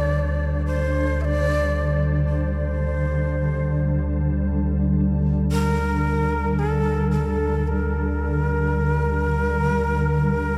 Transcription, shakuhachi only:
Already playing: D5
0.66 C5
1.21 D5 E5
2.28 C5
5.51 A#4
6.59 A4
7.11 A4
7.68 A#4

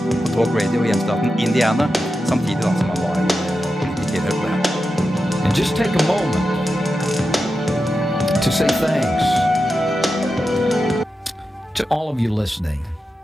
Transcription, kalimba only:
Already playing: E3
0.11 E3
0.26 B2
0.45 E3
0.60 E3
0.79 G3
0.94 E3
1.12 E3
1.27 A3
1.46 E3
1.61 E3
1.80 E3
1.95 E3
2.14 B2
2.29 D3
2.47 D3
2.62 F#3
2.81 D3
2.96 D3
3.15 F#3
3.30 D3
3.48 D3
3.63 D3
3.82 D3
3.97 A3
4.16 D3
4.31 D3
4.50 F#3
4.64 D3
4.83 D3
4.98 F#3
5.17 D3
5.32 D3
5.51 D3
5.66 D3
5.84 A3
5.99 D3
6.18 D3
6.33 F#3
6.52 D3
6.67 D3
6.86 D3
7.00 C3
7.19 C3
7.34 A3
7.53 D3
7.68 B2
7.87 E3
8.02 E3
8.20 G3
8.35 E3
8.54 E3
8.69 A3
8.88 E3
9.03 E3
9.21 E3
9.36 E3
9.55 B2
9.70 E3
9.89 E3
10.04 G3
10.23 E3
10.37 E3
10.56 A3
10.71 E3
10.90 E3

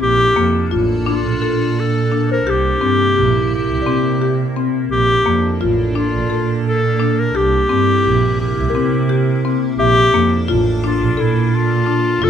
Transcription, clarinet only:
0.02 G4
1.09 F4
1.80 A4
2.32 A#4
2.50 G4
3.55 G4
4.91 G4
5.97 F4
6.67 A4
7.20 A#4
7.36 G4
8.40 G4
9.79 G4
10.86 F4
11.20 E4
11.55 F4
12.24 A4

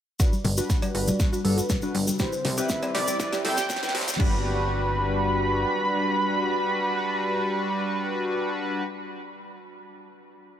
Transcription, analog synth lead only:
0.20 D5
0.58 F#5
0.95 D5
1.45 B4
2.20 C5
2.58 E5
2.95 D5
3.45 G5
4.20 B5

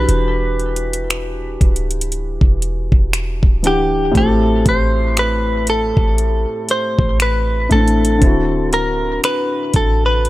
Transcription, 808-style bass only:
0.09 E1
1.61 D1
2.41 E1
2.92 E1
3.43 D1
4.15 A1
4.66 A1
5.97 A1
6.99 A1
7.71 A1
8.22 D1
9.74 A1

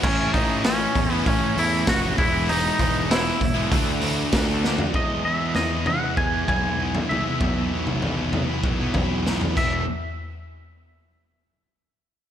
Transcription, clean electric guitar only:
0.03 C#4
0.34 D#4
0.65 C#4
1.13 B3
1.27 C#4
1.59 E4
1.89 F#4
2.18 E4
2.49 D#4
3.11 E4
4.96 D#5
5.25 E5
5.56 D#5
5.87 F#5
6.17 G#5
6.48 G#5
7.09 E5
9.57 E5

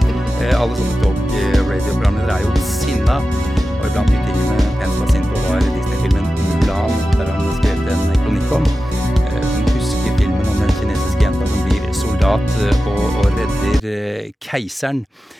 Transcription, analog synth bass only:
0.01 B1
0.14 B1
0.27 B1
0.39 B1
0.51 B1
0.65 B1
0.78 B1
0.90 B1
1.03 B1
1.16 B1
1.28 F#1
1.41 B1
1.54 B1
1.67 B1
1.79 B1
1.92 B1
2.05 C#2
2.17 C#2
2.30 C#2
2.43 C#2
2.56 A1
2.68 C#2
2.81 C#2
2.94 C#2
3.07 C#2
3.19 C#2
3.32 C#2
3.45 C#2
3.57 C#2
3.70 C#2
3.83 C#2
3.95 C#2
4.08 B1
4.21 B1
4.33 B1
4.46 B1
4.59 B1
4.72 B1
4.84 B1
4.97 B1
5.09 B1
5.22 B1
5.35 F#1
5.48 B1
5.61 B1
5.73 B1
5.86 B1
5.99 B1
6.11 E2
6.24 E2
6.37 E2
6.50 E2
6.62 E1
6.75 E2
6.88 E2
7.00 E2
7.13 E2
7.26 E2
7.39 E2
7.51 E1
7.63 B1
7.77 D2
7.89 E2
8.02 E2
8.15 B1
8.28 B1
8.40 B1
8.53 B1
8.65 B1
8.79 B1
8.91 B1
9.04 B1
9.16 B1
9.29 B1
9.42 F#1
9.55 B1
9.68 B1
9.80 B1
9.93 B1
10.06 B1
10.18 C#2
10.31 C#2
10.44 C#2
10.56 C#2
10.69 A1
10.82 C#2
10.95 C#2
11.07 C#2
11.20 C#2
11.33 C#2
11.45 C#2
11.58 C#2
11.71 C#2
11.84 C#2
11.96 C#2
12.09 C#2
12.22 B1
12.34 B1
12.47 B1
12.60 B1
12.72 B1
12.85 B1
12.98 B1
13.11 B1
13.23 B1
13.36 B1
13.49 F#1
13.61 B1
13.74 B1

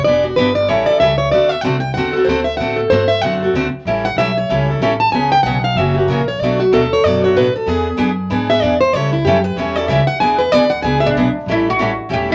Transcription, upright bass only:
0.05 E1
0.37 G1
0.69 A1
0.89 muted upright bass stroke
1.00 C#2
1.32 D2
1.63 C2
1.95 E2
2.27 D2
2.59 A2
2.91 G2
3.22 F#2
3.53 D2
3.73 muted upright bass stroke
3.85 A1
4.16 B1
4.49 C#2
4.80 A1
5.12 C#2
5.43 B1
5.76 F#1
6.07 A#1
6.40 B1
6.72 D2
7.04 F#2
7.35 A2
7.54 muted upright bass stroke
7.66 E2
7.98 F#2
8.31 G#2
8.62 E2
8.93 C#2
9.25 F#2
9.56 E2
9.88 C#2
10.08 muted upright bass stroke
10.20 E2
10.52 D2
10.82 C#2
11.15 B1
11.35 muted upright bass stroke
11.46 A1
12.10 E1

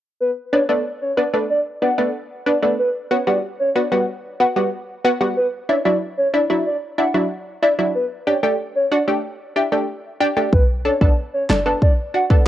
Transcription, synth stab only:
0.53 B3 D4
0.69 A3 B3 D4
1.17 B3 D4
1.33 A3 B3 D4
1.82 B3 D4
1.98 A3 B3 D4
2.46 B3 D4
2.62 A3 B3 D4
3.11 B3 F#4
3.27 G3 B3 F#4
3.75 B3 F#4
3.92 G3 B3 F#4
4.40 B3 F#4
4.56 G3 B3 F#4
5.04 B3 F#4
5.21 G3 B3 F#4
5.69 D4 E4
5.85 F#3 D4 E4
6.34 D4 E4
6.50 F#3 D4 E4
6.98 D4 E4
7.14 F#3 D4 E4
7.62 D4 E4
7.79 F#3 D4 E4
8.27 D4 G4
8.43 A3 D4 G4
8.92 D4 F#4
9.08 A3 D4 G4
9.56 D4 G4
9.72 A3 D4 G4
10.20 D4 G4
10.37 A3 D4 G4
10.85 D4 A4
11.01 B3 D4 A4
11.50 D4 A4
11.66 B3 D4 A4
12.14 D4 F#4
12.30 B3 D4 A4

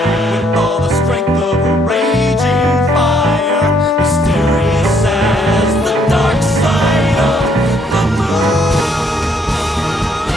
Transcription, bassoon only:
Already playing: E3
0.42 E3
0.92 G3
1.41 G3
1.90 A3
2.39 B3
2.88 D4
3.38 D4
4.35 E3
4.84 G3
5.34 G3
5.83 A3
6.34 C#4
6.83 C#4
8.31 E3

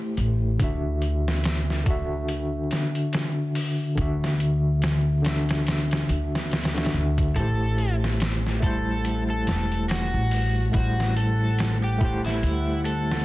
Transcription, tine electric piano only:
Already playing: A3 E4 G4 C5
0.58 D3 D4 F#4
0.64 E5
1.84 D3 D4
1.88 F#4 E5
3.95 D3 D4
3.99 F#4 E5
5.22 D3 D4
5.26 F#4 E5
6.75 D3 D4 F#4 E5
7.34 A3 E4
7.38 G4 C5
8.60 A3 E4
8.64 G3 C5
10.72 A3 E4
10.76 G3 C5
11.98 A3 E4
12.03 G4 C5

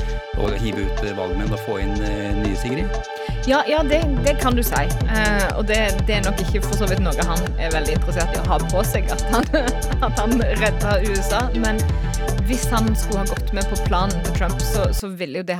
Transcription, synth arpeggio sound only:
4.02 E3
4.17 E3
4.41 B2
5.01 E3
5.15 E3
5.25 E3
5.50 B2
6.14 E3
6.24 E3
6.38 E3
6.63 B2
7.22 E3
7.36 E3
7.71 B2
8.35 E3
8.45 E3
8.60 E3
8.84 B2
9.43 E3
9.58 E3
9.68 E3
9.93 B2
10.56 E3
10.66 E3
10.81 E3
11.05 B2
11.30 E3
11.40 E3
11.55 E4
11.79 D3
11.89 E3
12.04 E3
12.28 B2
12.87 E3
13.02 E3
13.12 E3
13.37 B2
14.00 E3
14.11 E3
14.25 E3
14.50 B2

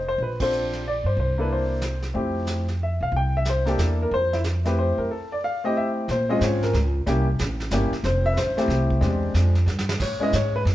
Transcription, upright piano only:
0.08 C5
0.23 B4
0.40 C4 D4 F4 A4 C5
0.88 D5
1.06 C5
1.20 C5
1.38 A#3 D4 E4 A4 B4
1.52 C5
2.14 A3 C4 E4 G4
2.83 E5
3.03 F5
3.17 G5
3.37 E5
3.50 C5
3.66 A#3 D4 E4 G4 A4
3.81 A4
4.02 A#4
4.14 C5
4.33 E4
4.65 A3 C4 E4 G4 B4
4.79 C5
4.98 A#4
5.11 A4
5.32 D5
5.44 F5
5.64 A3 C4 E4 G4 D#5
5.77 E5
6.11 C5
6.29 G#3 C4 C#4 F4 D#5
6.39 C5
6.44 C#5
6.63 A#4
7.06 A#3 C#4 E4 G4
7.72 A#3 C#4 E4 G4
8.05 C5
8.26 E5
8.33 B4
8.38 C5
8.57 A3 C4 E4 G4 A4
9.01 G#3 C4 D4 G4
10.02 C#5
10.20 G#3 B3 C#4 E4 D#5
10.35 C#5
10.56 B4

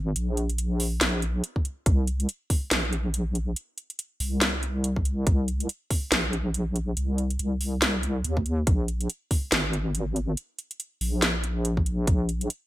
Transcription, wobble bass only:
Already playing: G#1
0.16 A#1
1.01 A#1
1.86 C2
2.71 A#1
4.20 C2
5.27 C2
6.12 A#1
6.97 C2
7.39 C2
8.25 D#2
8.67 A#1
9.52 G#1
11.01 A#1
12.07 A#1

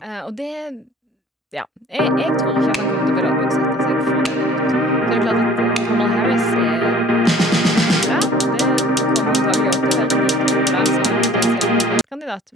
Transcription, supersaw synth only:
1.99 C4 D#4 G4 A#4 D5
2.28 C4 D#4 G4 A#4 D5
2.55 C4 D#4 G4 A#4 D5
2.84 C4 D#4 G4 A#4 D5
3.22 C4 D#4 G4 A#4 D#5
3.50 C4 D#4 G4 A#4 D5
3.79 C4 D#4 G4 A#4 D5
4.06 C4 D#4 G4 A#4 D5
4.35 C4 D#4 G4 A#4 D5
4.73 C4 D#4 G4 A#4 D#5
5.01 A#3 F4 G4 G#4 D#5
5.30 A#3 F4 G4 G#4 D#5
5.57 A#3 F4 G4 G#4 D#5
5.86 A#3 F4 G4 G#4 D#5
6.24 A#3 F4 G4 G#4 F5
6.52 A#3 F4 G4 G#4 D#5
6.81 A#3 F4 G4 G#4 D#5
7.08 A#3 F4 G4 G#4 D#5
7.37 A#3 F4 G4 G#4 D#5
7.75 A#3 F4 G4 G#4 F5
8.03 C4 D#4 G4 A#4 D5
8.32 C4 D#4 G4 A#4 D5
8.59 C4 D#4 G4 A#4 D5
8.88 C4 D#4 G4 A#4 D5
9.26 C4 D#4 G4 A#4 D#5
9.54 C4 D#4 G4 A#4 D5
9.83 C4 D#4 G4 A#4 D5
10.10 C4 D#4 G4 A#4 D5
10.39 C4 D#4 G4 A#4 D5
10.77 C4 D#4 G4 A#4 D#5
11.05 A#3 F4 G4 G#4 D#5
11.34 A#3 F4 G4 G#4 D#5
11.61 A#3 F4 G4 G#4 D#5
11.90 A#3 F4 G4 G#4 D#5

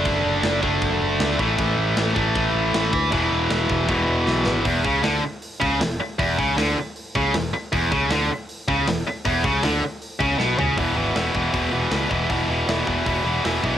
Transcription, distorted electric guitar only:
Already playing: D3 A3 D4
0.62 D3 A3 D4
1.38 A2 E3 A3
2.15 A2 E3 A3
3.11 E2 B2 E3
3.87 E2 B2 E3
4.65 E2
4.84 C#3
5.03 D3
5.22 muted distorted electric guitar stroke
5.60 C#3
5.80 E2
6.00 muted distorted electric guitar stroke
6.19 E2
6.38 C#3
6.58 D3
6.78 muted distorted electric guitar stroke
7.16 C#3
7.35 E2
7.53 muted distorted electric guitar stroke
7.72 E2
7.91 C#3
8.11 D3
8.31 muted distorted electric guitar stroke
8.68 C#3
8.87 E2
9.07 muted distorted electric guitar stroke
9.25 E2
9.44 C#3
9.64 D3
9.82 muted distorted electric guitar stroke
10.20 C#3
10.38 B2
10.59 C#3
10.78 E2 B2 E3
10.96 E2 B2 E3
11.15 E2 B2 E3
11.34 E2 B2 E3
11.53 E2 B2 E3
11.72 E2 B2 E3
11.91 E2 B2 E3
12.10 E2 B2 E3
12.30 E2 B2 E3
12.49 E2 B2 E3
12.68 E2 B2 E3
12.87 E2 B2 E3
13.05 E2 B2 E3
13.25 E2 B2 E3
13.44 E2 B2 E3
13.63 E2 B2 E3

